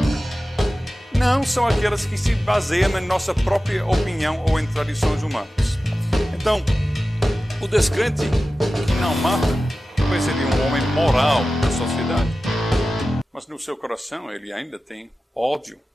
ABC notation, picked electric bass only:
X:1
M:4/4
L:1/8
Q:1/4=109
K:A
V:1 name="Picked electric bass" clef=bass
E,,,2 E,,, z =G,,, E,,, B,,, G,,, | A,,, E,,,3 z A,,,2 E,,, | A,,,2 A,,, z =C,, A,,, E,, C,, | D,, A,,,3 z D,,2 A,,, |
z2 E,,, z =G,,, E,,, B,,, G,,, | A,,, E,,,3 z A,,,2 E,,, |]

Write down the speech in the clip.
Não. Não são aquelas que se baseiam em nossa própria opinião ou em tradições humanas. Então, o descrente que não mata, talvez ele é um homem moral na sociedade, mas no seu coração ele ainda tem ódio